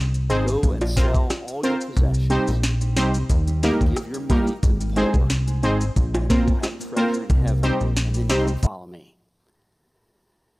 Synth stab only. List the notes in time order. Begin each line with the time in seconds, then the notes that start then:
0.30 C4 D#4 G#4 C5
0.96 C4 F4 A#4 C5
1.63 C4 F4 A#4 C5
2.30 C4 D#4 G4 C5
2.96 C4 D#4 G4 C5
3.63 A#3 D#4 G4 A#4
4.30 A#3 D#4 G4 A#4
4.96 C4 D#4 G#4 C5
5.63 C4 D#4 G#4 C5
6.30 C4 F4 A#4 C5
6.96 C4 F4 A#4 C5
7.63 C4 D#4 G4 C5
8.29 C4 D#4 G4 C5